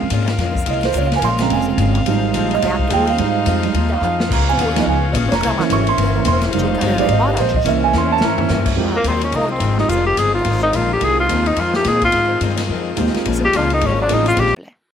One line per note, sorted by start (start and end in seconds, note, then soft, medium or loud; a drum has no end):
0.00 0.10 F2 medium
0.00 2.03 F4 medium
0.00 2.05 A#4 medium
0.00 5.39 F5 medium
0.10 0.37 G#2 medium
0.10 0.30 A#2 medium
0.10 0.30 G#3 medium
0.10 0.30 C#4 medium
0.10 hi-hat pedal medium
0.10 ride medium
0.14 0.31 F4 medium
0.27 snare soft
0.27 ride medium
0.38 0.65 F2 medium
0.38 0.58 A#2 soft
0.38 0.58 G#3 medium
0.38 snare soft
0.38 ride medium
0.42 0.59 C#4 medium
0.42 0.59 F4 medium
0.55 kick medium
0.66 0.93 C2 loud
0.66 0.85 A#2 medium
0.66 0.86 G#3 medium
0.66 0.86 C#4 medium
0.66 0.86 F4 medium
0.66 0.85 D#5 medium
0.66 hi-hat pedal medium
0.66 ride medium
0.83 0.95 C5 medium
0.83 snare soft
0.83 ride soft
0.94 1.21 C#2 medium
0.94 1.13 A#2 medium
0.94 1.14 G#3 medium
0.94 1.14 C#4 medium
0.94 1.05 C#5 medium
0.94 ride medium
0.98 1.14 F4 soft
1.07 1.15 F5 medium
1.12 snare soft
1.12 ride medium
1.16 1.24 G#5 medium
1.21 1.49 A#1 medium
1.21 1.41 A#2 medium
1.21 1.41 G#3 medium
1.21 1.42 C#4 medium
1.21 1.42 F4 medium
1.21 1.40 C6 medium
1.21 hi-hat pedal medium
1.21 ride medium
1.39 2.04 C#3 medium
1.39 2.04 G#3 medium
1.39 2.04 C4 medium
1.39 1.52 A#5 medium
1.39 snare medium
1.39 ride medium
1.50 1.77 F1 medium
1.50 1.69 A#2 soft
1.50 1.69 G#3 soft
1.50 1.70 C#4 soft
1.50 1.70 F4 medium
1.50 1.78 G#5 medium
1.50 ride medium
1.78 2.05 G1 loud
1.78 1.97 A#2 medium
1.78 1.97 G#3 medium
1.78 1.98 C#4 medium
1.78 1.98 F4 medium
1.78 hi-hat pedal medium
1.78 ride medium
1.95 ride soft
2.06 2.33 G#1 loud
2.06 2.25 F3 medium
2.06 3.15 G3 soft
2.06 3.15 G#3 soft
2.06 2.26 C4 medium
2.06 4.28 D#4 medium
2.06 3.15 D#4 medium
2.06 2.26 D#4 medium
2.06 5.39 F4 medium
2.06 4.28 C5 medium
2.06 ride medium
2.10 2.27 G#4 medium
2.34 2.62 A#1 medium
2.34 2.53 F3 medium
2.34 2.53 C4 medium
2.34 2.54 D#4 medium
2.34 2.54 G#4 medium
2.34 hi-hat pedal medium
2.34 ride medium
2.51 2.89 D#5 medium
2.51 ride soft
2.62 2.90 C2 medium
2.62 2.81 F3 soft
2.62 2.81 C4 medium
2.62 2.82 D#4 medium
2.62 2.82 G#4 medium
2.62 snare soft
2.62 ride medium
2.79 kick medium
2.90 3.18 D#2 loud
2.90 3.08 F3 medium
2.90 3.09 C4 medium
2.90 3.09 D#4 medium
2.90 3.09 G#4 medium
2.90 3.09 G5 medium
2.90 hi-hat pedal medium
2.90 ride medium
3.07 3.45 F5 medium
3.07 ride soft
3.18 3.45 G#2 medium
3.18 3.37 F3 soft
3.18 3.63 G3 soft
3.18 3.63 G#3 soft
3.18 3.37 C4 soft
3.18 3.64 D#4 medium
3.18 3.38 D#4 medium
3.18 3.38 G#4 medium
3.18 ride medium
3.46 3.73 F2 medium
3.46 3.64 F3 medium
3.46 3.65 C4 medium
3.46 3.66 D#4 medium
3.46 3.66 G#4 medium
3.46 3.64 F5 medium
3.46 hi-hat pedal medium
3.46 ride medium
3.63 3.74 G3 soft
3.63 3.74 G#3 soft
3.63 3.75 D#4 soft
3.63 ride soft
3.74 4.00 D#2 medium
3.74 3.93 F3 medium
3.74 3.93 C4 medium
3.74 3.93 D#4 medium
3.74 3.94 G#4 medium
3.74 ride medium
3.93 4.29 F5 medium
4.01 4.29 F2 loud
4.01 4.21 F3 medium
4.01 4.21 C4 medium
4.01 hi-hat pedal medium
4.05 4.22 D#4 medium
4.05 4.22 G#4 medium
4.20 snare medium
4.30 4.57 C#2 medium
4.30 4.49 C#3 soft
4.30 4.49 B3 soft
4.30 6.52 C#4 medium
4.30 4.50 F4 soft
4.30 5.42 B4 medium
4.30 4.48 A#5 medium
4.30 kick medium
4.30 crash medium
4.35 4.51 G#4 medium
4.49 4.85 G#5 medium
4.57 4.85 D#2 loud
4.57 4.77 C#3 medium
4.57 4.77 B3 medium
4.57 4.78 F4 medium
4.57 4.78 G#4 medium
4.57 hi-hat pedal medium
4.57 ride medium
4.75 4.92 F3 soft
4.75 4.92 B3 soft
4.75 4.93 D#4 medium
4.75 snare medium
4.75 ride medium
4.86 5.13 C#2 medium
4.86 5.04 C#3 medium
4.86 5.05 B3 soft
4.86 5.05 F4 soft
4.86 5.06 G#4 soft
4.86 5.04 G#5 medium
5.13 5.23 A#1 loud
5.13 5.32 C#3 medium
5.13 5.32 B3 medium
5.13 5.33 F4 medium
5.13 5.33 G#4 medium
5.13 hi-hat pedal medium
5.13 ride medium
5.23 5.32 G#1 medium
5.32 5.41 F1 medium
5.32 5.68 A#5 medium
5.32 snare medium
5.32 ride medium
5.42 5.58 C2 medium
5.42 5.60 C3 soft
5.42 5.61 E3 soft
5.42 5.61 A#3 soft
5.42 5.62 C#4 medium
5.42 6.54 A#4 medium
5.42 7.48 C5 medium
5.42 6.54 E5 medium
5.42 ride medium
5.59 6.14 E3 medium
5.59 6.14 A#3 soft
5.59 6.15 C#4 medium
5.59 muted upright bass stroke soft
5.59 snare soft
5.70 5.97 G#1 medium
5.70 5.88 C3 medium
5.70 5.88 E3 medium
5.70 5.88 A#3 medium
5.70 5.89 C#4 medium
5.70 5.88 C#6 medium
5.70 hi-hat pedal medium
5.70 ride medium
5.87 6.24 C6 loud
5.87 ride medium
5.97 6.25 G1 medium
5.97 6.16 C3 medium
5.97 6.16 E3 medium
5.97 6.17 A#3 medium
5.97 6.17 C#4 medium
5.97 ride medium
6.16 6.25 E3 soft
6.16 6.25 A#3 soft
6.16 6.26 C#4 soft
6.24 6.53 E1 loud
6.24 6.43 C3 medium
6.24 6.44 E3 medium
6.24 6.44 A#3 medium
6.24 6.45 C#4 medium
6.24 6.37 C6 medium
6.24 hi-hat pedal medium
6.24 ride medium
6.41 snare soft
6.41 ride soft
6.52 6.81 F1 medium
6.52 6.72 F2 medium
6.52 6.72 D#3 medium
6.52 6.97 G3 soft
6.52 6.97 G#3 soft
6.52 6.73 G#3 medium
6.52 6.73 C4 medium
6.52 7.48 D#4 medium
6.52 6.98 D#4 medium
6.52 7.48 F4 medium
6.52 7.48 F5 medium
6.52 ride medium
6.81 7.08 G1 medium
6.81 7.00 F2 medium
6.81 7.01 D#3 medium
6.81 7.01 G#3 medium
6.81 7.01 C4 medium
6.81 hi-hat pedal medium
6.81 ride medium
6.98 7.09 G3 medium
6.98 7.09 G#3 soft
6.98 7.09 D#4 medium
6.98 7.10 D5 medium
6.98 ride medium
7.09 7.36 G#1 medium
7.09 7.28 F2 soft
7.09 7.29 D#3 medium
7.09 7.29 G#3 soft
7.09 7.27 D#5 medium
7.09 ride medium
7.13 7.30 C4 medium
7.27 7.38 G4 medium
7.37 7.64 A#1 loud
7.37 7.56 F2 medium
7.37 7.57 D#3 medium
7.37 7.57 G#3 medium
7.37 7.56 C5 medium
7.37 hi-hat pedal medium
7.37 ride medium
7.41 7.58 C4 medium
7.54 7.62 D#5 medium
7.54 kick medium
7.64 7.93 C2 medium
7.64 7.84 C3 soft
7.64 8.39 E3 medium
7.64 7.85 E3 medium
7.64 8.38 A#3 soft
7.64 7.85 A#3 soft
7.64 8.76 C#4 medium
7.64 8.39 C#4 medium
7.64 8.77 A#4 medium
7.64 8.77 C5 medium
7.64 7.66 D#5 soft
7.64 8.76 E5 loud
7.64 ride medium
7.68 7.86 C#4 medium
7.68 7.84 E5 medium
7.84 7.94 G#5 medium
7.93 8.20 E2 medium
7.93 8.13 C3 medium
7.93 8.13 E3 medium
7.93 8.14 A#3 medium
7.93 8.14 C#4 medium
7.93 snare medium
7.93 hi-hat pedal medium
7.98 8.12 C6 medium
8.12 8.23 A5 loud
8.21 8.49 G#2 medium
8.21 8.40 C3 medium
8.21 8.41 E3 soft
8.21 8.41 A#3 medium
8.21 8.70 A#5 medium
8.21 snare medium
8.26 8.42 C#4 soft
8.38 8.50 E3 soft
8.38 8.49 A#3 soft
8.38 8.50 C#4 medium
8.38 floor tom medium
8.49 8.76 G2 loud
8.49 8.68 C3 medium
8.49 8.68 E3 medium
8.49 8.69 A#3 medium
8.49 8.69 C#4 medium
8.49 snare medium
8.49 hi-hat pedal medium
8.66 kick medium
8.66 crash medium
8.76 9.03 F2 medium
8.76 8.96 F2 medium
8.76 13.21 D#3 medium
8.76 8.96 D#3 medium
8.76 8.92 G#3 medium
8.76 14.55 G#3 medium
8.76 8.97 G#3 medium
8.76 8.93 C4 medium
8.76 13.22 C4 medium
8.76 8.93 D#4 medium
8.76 14.55 F4 medium
8.76 8.93 F4 medium
8.76 8.93 G4 medium
8.81 8.97 C4 medium
8.96 9.10 A#3 medium
9.04 9.31 D#2 medium
9.04 9.23 F2 medium
9.04 9.24 D#3 medium
9.04 9.25 G#3 medium
9.04 9.25 C4 medium
9.04 hi-hat pedal medium
9.04 ride medium
9.08 9.24 C4 medium
9.21 9.37 C#4 medium
9.21 ride medium
9.32 9.59 C2 medium
9.32 9.52 F2 soft
9.32 9.53 D#3 soft
9.32 9.50 D#4 loud
9.32 ride medium
9.37 9.53 G#3 medium
9.37 9.54 C4 soft
9.51 9.79 C4 medium
9.60 9.88 G#1 loud
9.60 9.80 F2 medium
9.60 9.80 D#3 medium
9.60 9.80 G#3 medium
9.60 9.81 C4 medium
9.60 hi-hat pedal medium
9.60 ride medium
9.78 9.88 G#3 medium
9.78 9.89 C4 medium
9.78 9.89 D#4 medium
9.78 9.91 D#4 medium
9.78 9.89 F4 medium
9.78 9.90 G4 medium
9.78 snare soft
9.89 10.17 F1 medium
9.89 10.08 F2 soft
9.89 10.09 D#3 soft
9.89 10.09 G#3 soft
9.89 10.06 F4 medium
9.89 ride medium
9.94 10.10 C4 medium
10.06 10.20 G4 medium
10.17 10.45 G1 medium
10.17 10.36 F2 medium
10.17 10.36 D#3 medium
10.17 10.37 G#3 medium
10.17 10.37 C4 medium
10.17 10.34 G#4 loud
10.17 hi-hat pedal medium
10.17 ride medium
10.34 10.62 F4 medium
10.45 10.73 G#1 medium
10.45 10.64 F2 soft
10.45 10.65 D#3 soft
10.45 10.65 G#3 soft
10.45 10.65 C4 medium
10.45 ride medium
10.63 10.78 D#4 loud
10.73 11.01 A#1 loud
10.73 10.92 F2 medium
10.73 10.92 D#3 medium
10.73 10.93 G#3 medium
10.73 10.93 C4 medium
10.73 10.92 F4 medium
10.73 hi-hat pedal medium
10.73 ride medium
10.93 11.05 G4 loud
11.00 11.29 C2 medium
11.00 11.19 F2 soft
11.00 11.20 D#3 soft
11.00 11.43 G#3 medium
11.00 11.21 G#3 soft
11.00 11.43 C4 medium
11.00 11.43 D#4 medium
11.00 11.43 F4 medium
11.00 11.44 G4 medium
11.00 11.19 G#4 loud
11.00 ride medium
11.04 11.21 C4 medium
11.20 11.49 F4 medium
11.29 11.56 D#2 medium
11.29 11.48 F2 medium
11.29 11.48 D#3 medium
11.29 11.49 G#3 medium
11.29 11.49 C4 medium
11.29 hi-hat pedal medium
11.29 ride medium
11.46 11.62 D#4 medium
11.46 ride soft
11.56 11.84 F2 medium
11.56 11.76 F2 soft
11.56 11.76 D#3 soft
11.56 11.77 G#3 soft
11.56 11.77 C4 soft
11.56 11.75 F4 medium
11.56 ride medium
11.74 11.89 G4 medium
11.74 snare medium
11.84 12.04 F2 medium
11.84 12.13 A#2 medium
11.84 12.04 D#3 medium
11.84 12.05 G#3 medium
11.84 12.05 C4 medium
11.84 12.04 G#4 loud
11.84 snare soft
11.84 hi-hat pedal medium
11.84 ride medium
12.02 12.40 F4 loud
12.02 kick medium
12.02 ride soft
12.12 12.32 F2 soft
12.12 12.40 G#2 medium
12.12 12.32 D#3 soft
12.12 12.33 G#3 medium
12.12 ride medium
12.17 12.33 C4 soft
12.41 12.60 F2 medium
12.41 12.68 G2 medium
12.41 12.60 D#3 medium
12.41 12.61 G#3 medium
12.41 12.61 C4 medium
12.41 hi-hat pedal medium
12.41 ride medium
12.57 snare soft
12.57 ride medium
12.69 12.97 F2 medium
12.69 12.88 F2 soft
12.69 12.88 D#3 medium
12.69 12.89 G#3 medium
12.73 12.90 C4 medium
12.96 13.13 D#2 loud
12.96 13.15 F2 medium
12.96 13.16 D#3 medium
12.96 13.25 G#3 medium
12.96 13.16 G#3 medium
12.96 13.25 C4 medium
12.96 13.16 C4 medium
12.96 13.26 D#4 medium
12.96 13.26 F4 medium
12.96 13.26 G4 medium
12.96 hi-hat pedal medium
12.96 ride medium
13.07 snare soft
13.14 muted upright bass stroke soft
13.14 snare soft
13.14 ride soft
13.25 13.53 A#1 medium
13.25 13.43 A#2 medium
13.25 14.55 C#3 medium
13.25 13.44 F3 soft
13.25 13.44 G#3 medium
13.25 14.55 A#3 medium
13.25 13.45 C#4 medium
13.25 ride medium
13.45 13.58 G4 loud
13.53 13.81 C#2 medium
13.53 13.72 A#2 medium
13.53 13.72 F3 medium
13.53 13.73 G#3 medium
13.53 13.73 C#4 medium
13.53 13.72 F4 medium
13.53 hi-hat pedal medium
13.53 ride medium
13.70 13.87 D#4 medium
13.70 ride soft
13.81 14.09 G#1 medium
13.81 13.99 A#2 soft
13.81 14.00 F3 medium
13.81 14.00 G#3 soft
13.81 14.01 C#4 medium
13.81 ride medium
13.86 14.01 C#4 medium
14.01 14.14 D4 medium
14.09 14.36 A1 medium
14.09 14.27 A#2 medium
14.09 14.28 F3 medium
14.09 14.28 G#3 medium
14.09 14.51 A#3 medium
14.09 14.51 C4 medium
14.09 14.51 C#4 medium
14.09 14.28 C#4 medium
14.09 14.52 F4 medium
14.09 14.52 G#4 medium
14.09 hi-hat pedal medium
14.09 ride medium
14.13 14.27 D#4 loud
14.26 14.41 F4 loud
14.26 ride medium
14.36 14.55 A#1 medium
14.36 14.55 A#2 soft
14.36 14.55 F3 medium
14.36 14.55 G#3 soft
14.36 14.55 C#4 medium
14.36 14.55 G4 loud
14.36 ride medium
14.46 snare soft